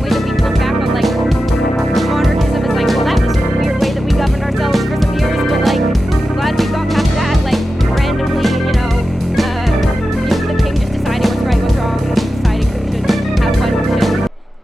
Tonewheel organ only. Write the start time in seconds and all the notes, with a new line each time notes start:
0.06 E4 G#4
0.11 A4
0.25 E4 A4
0.39 E3 A#3 D4 E4 A4
0.56 D#4 G4
0.72 D#4 G4
0.88 D#4 G4
1.03 E3 A#3 C4 D4 E4
1.18 C4 E4
1.34 C4 E4
1.50 E3 A#3 C4 D4 E4
2.70 A4
2.74 G4 A#4
2.88 G4 A#4
3.04 D#4 G4
3.19 D#4 G4
3.34 E3 A#3 D4 C5
4.09 E3 A#3 D4
4.54 G4 A4
4.59 A#4
4.73 G4 A#4
4.88 D#4 G4
5.04 D#4 G4
5.21 E3 A#3 D4 G4 C5
6.08 D#4 F#4 G4
6.29 D#4 G4
6.43 A#3 D#4
6.59 A#3 D#4
6.75 E4
7.07 G3 A3 D#4
7.79 G3 A3 C4 E4
7.84 D#4 F4
7.98 C4 F4
8.11 D#4 G4
8.29 D#4 G4
8.43 G4 C5
8.60 G4 C5
8.76 F5
9.34 C#5
9.38 D5
9.56 F5
9.68 G3 A3 D#4 D5
9.86 C5
10.01 A4
10.16 C5
10.32 A4
10.42 G#4
10.47 A4
11.06 E3 A#3 D4
12.00 E3 A#3 D4
13.04 C#5
13.08 D5
13.25 D#5
13.39 E3 A#3 D4 D5
13.57 C5
13.72 A4
13.87 C5
14.02 A4
14.13 F#4
14.18 G4